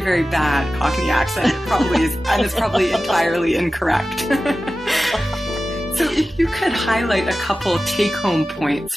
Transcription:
Already playing: G4
0.10 C2 E4
0.38 F#3 B3 E4 F#4 A4
0.82 C5
1.22 G2 A4
1.36 C2 G4
1.65 F#3 B3 E4 A4 B4
2.25 C5
2.52 D5
2.63 G1
2.92 A3 D4 G4 C5
3.47 D2
3.90 G1 A4
4.19 F#3 B3 E4 A4
4.34 G4
4.63 A4
4.77 B4
5.05 B4
5.13 G1 C#5
5.19 D5
5.46 F#3 B3 E4 A4
6.16 A1
6.30 F#1
6.44 D2 A4
6.73 F#3 B3 E4 A4
6.88 G4
7.17 A4
7.31 B4
7.57 A1 B4
7.71 G1
7.75 D5
8.56 E3 A3 D4 G4

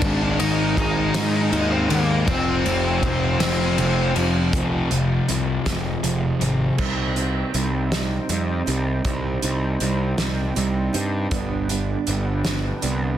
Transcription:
Already playing: D4 A#4 D5
0.02 G#1 G#2 D#3 G#3 C4 G#5, kick, ride
0.39 G#1 G#2 D#3 G#3 D#4 D#5, ride
0.77 G#1 G#2 D#3 G#3 D#4 D#5, kick, ride
1.14 G#2 D#3 G#3, snare, ride
1.52 D#2 G#2 D#3 G#3, ride
1.71 C4 C5
1.89 D#2 G#2 D#3 G#3 A#3 A#4, ride
2.27 F1 F2 C3 F3 C4 F4 C5, kick, ride
2.65 F1 F2 C3 F3, ride
3.03 F1 F2 C3 F3, kick, ride
3.40 F1 F2 C3 F3, snare, ride
3.78 F1 F2 C3 F3, ride
4.16 F1 F2 C3 F3, ride
4.53 F1 F2 C3 F3, kick, closed hi-hat
4.91 F1 F2 C3 F3, closed hi-hat
5.28 C2 F2 C3 C4, closed hi-hat
5.65 F1 F2 C3 G#3, kick, snare, closed hi-hat
6.03 F1 F2 C3 F3, closed hi-hat
6.40 G#1 F2 C3 C4, closed hi-hat
6.78 C2 C3 G3 C4 D#4 C5 G5, kick, crash
7.16 G3 C4 D#4, closed hi-hat
7.53 C2 C3 G3 C4 D#4, closed hi-hat
7.92 G3 C4 D#4, snare, closed hi-hat
8.29 F2 C3 G3 C4 D#4, closed hi-hat
8.66 C2 G3 C4 D#4, closed hi-hat
9.05 C2 C3 G3 C4 D#4, kick, closed hi-hat
9.42 C2 G3 C4 D#4, closed hi-hat
9.80 C2 C3 G3 C4 D#4, closed hi-hat
10.17 C2 G3 C4 D#4, snare, closed hi-hat
10.55 C2 C3 G3 C4 D#4, closed hi-hat
10.93 G2 G3 C4 D#4, closed hi-hat
11.31 G1 G2 D3 G3 B3 D4 B4, kick, closed hi-hat
11.69 G3 B3 D4, closed hi-hat
12.06 G1 D3 G3 B3 D4, closed hi-hat
12.44 G3 B3 D4, snare, closed hi-hat
12.81 C2 D3 G3 B3 D4, closed hi-hat

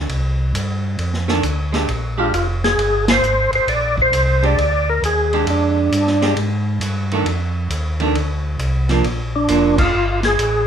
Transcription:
0.09 C2, ride
0.53 G2, hi-hat pedal, ride
0.98 F2, ride
1.14 snare
1.28 D#3 A3 D4, snare
1.43 D2, hi-hat pedal, ride
1.72 G#3 D4 G4, snare, ride
1.88 A#1, ride
2.18 G#3 D4 F4 G4
2.31 F1 F4, hi-hat pedal, ride
2.64 G#4, snare, ride
2.77 G1, ride
3.08 C5, snare, ride
3.21 G#1, hi-hat pedal
3.52 G#1 C5, ride
3.67 A#1 D5, ride
3.97 kick
4.02 C5
4.12 C2, hi-hat pedal, ride
4.42 G#3 D4 G4 D5, ride
4.57 D2, ride
4.89 A#4
5.02 D#2 G#4, hi-hat pedal, ride
5.33 G#3 D4 G4, ride
5.46 F2 D4, ride
5.91 G2, hi-hat pedal, ride
6.07 snare
6.22 G#3 D4 G4, snare, ride
6.36 G#2, ride
6.80 G2, hi-hat pedal, ride
7.11 D#3 A3 D4, ride
7.25 F2, ride
7.70 D#2, hi-hat pedal, ride
8.00 D#3 A3 D4, ride
8.13 D2, ride
8.58 C2, hi-hat pedal, ride
8.89 F3 A#3 D4, snare, ride
9.04 A#1, ride
9.36 D4
9.48 F1 F3 A#3 D4, hi-hat pedal, ride
9.78 F4, kick, crash
9.94 G1
10.23 G#4, snare, ride
10.38 A1, hi-hat pedal, ride

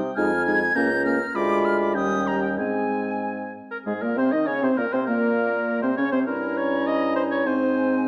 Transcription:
Already playing: C3 G5
0.16 F2 G#3 D#4 G#5 F6
0.46 G#3 D#4 G#6
0.75 C#2 A#3 C#4 A#5 G6
1.05 A#3 C#4 F6
1.35 D2 G#3 F4 B5 D6
1.65 F6
1.81 D6
1.95 D#2 G3 C#4 G5 D#6
2.27 A#5
2.43 G5
2.58 G#2 G#3 C4 G#5
3.71 A#4
3.86 G#2 G#3 G#4
4.01 A#2 A#3 A#4
4.16 C3 C4 C5
4.32 D#3 D#4 D#5
4.47 C#3 C#4 C#5
4.62 C3 C4 C5
4.77 A#2 A#3 A#4
4.92 C3 C4 C5
5.06 A#2 A#3 A#4
5.82 C3 C4 C5
5.97 C#3 C#4 C#5
6.12 C3 C4 C5
6.27 G2 C#4 E4 A#4 A#5
6.57 C#5
6.87 D#5
7.16 C5
7.31 C#5
7.45 G#2 C4 D#4 C5 G#5

